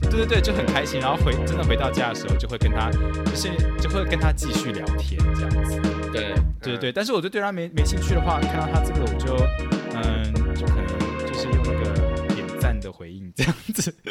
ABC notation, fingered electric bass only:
X:1
M:4/4
L:1/16
Q:"Swing 16ths" 1/4=93
K:Ebdor
V:1 name="Fingered electric bass" clef=bass
E,,6- E,, E,,4- E,, z4 | E,,6- E,, C,,4- C,, z2 D,,2 | E,,6- E,, E,, z8 | E,,6- E,, D,,4- D,, z2 D,,2 |
E,,6- E,, E,,4- E,, z4 |]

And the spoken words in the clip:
对对对，就很开心。然后回真的回到家的时候，就会跟他，就是就会跟他继续聊天这样子。对对对对，但是我就对他没没兴趣的话，看到他这个我就嗯，就可能就是用那个点赞的回应这样子。